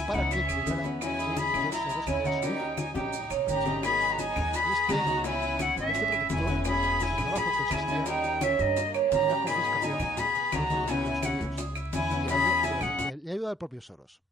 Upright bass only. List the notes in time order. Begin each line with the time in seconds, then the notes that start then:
0.13 C#2
0.49 D#2
0.66 E2
1.54 B1
2.07 D#2
2.95 A#1
3.30 A#1
3.48 G#1
4.36 D#2
4.89 C#2
5.77 G#1
6.30 E1
7.18 B1
7.70 D#2
8.59 G2
9.12 G#2
9.99 B2
10.52 C#2
11.40 C#2
11.93 E2
12.81 B1